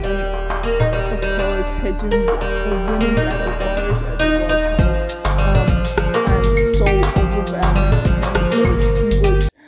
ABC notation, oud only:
X:1
M:4/4
L:1/16
Q:"Swing 16ths" 1/4=101
K:Gm
V:1 name="Oud"
G,4 B, E G, z G, D4 z B z | G,4 B, E G, z G, D z2 E z E z | F,4 G, D F, z F, B,4 z G z | F,4 G, D F, z F, B,4 z G z |]